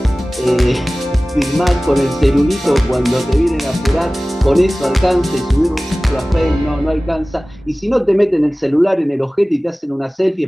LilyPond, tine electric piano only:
\new Staff \with { instrumentName = "Tine electric piano" } { \time 4/4 \key f \major \tempo 4 = 110 <f c' d' a'>16 r8 <f c' d' a'>2~ <f c' d' a'>16 <f c' d' a'>4 | <f bes d' a'>16 r8 <f bes d' a'>2~ <f bes d' a'>16 <g c' f' a'>4 | <g c' f' a'>16 r8 <g c' f' a'>2~ <g c' f' a'>16 <g c' f' a'>8 <g c' e' a'>8 | r1 | }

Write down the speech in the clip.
eh, filmar con el celulito cuando te vienen a apurar, con eso alcanza y subirlo a Facebook no, no alcanza. Y si no te meten el celular en el objeto y te hacen una selfie